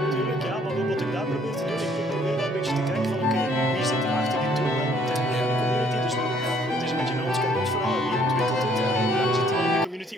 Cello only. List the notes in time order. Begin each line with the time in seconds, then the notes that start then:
Already playing: D3
0.12 C3
0.40 B2
0.69 A2
0.97 B2
1.25 C#3
1.53 E3
2.09 D3
2.37 B2
2.66 C#3
2.94 A2
3.22 A2
3.50 C3
3.78 B2
4.07 A2
4.36 D3
4.65 C3
4.95 B2
6.12 B2
6.71 E3
6.99 C3
7.27 B2
7.56 G2
7.84 A2
8.12 C3
8.40 B2
8.68 A2
8.96 A2
9.24 B2
9.52 E3